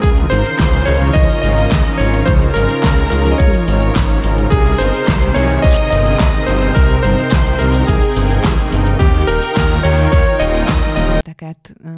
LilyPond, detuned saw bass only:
\new Staff \with { instrumentName = "Detuned saw bass" } { \clef bass \time 4/4 \key aes \major \tempo 4 = 107 des,8 aes,,8 des,8 des,8 des,8 aes,,8 des,8 aes,,8 | des,8 aes,,8 des,8 des,8 des,8 aes,,8 aes,,8 aes,,8 | c,8 g,,8 c,8 c,8 c,8 g,,8 c,8 g,,8 | c,8 g,,8 c,8 c,8 c,8 g,,8 c,8 g,,8 |
ees,8 ees,,8 ees,8 ees,8 ees,8 ees,,8 ees,8 ees,,8 | }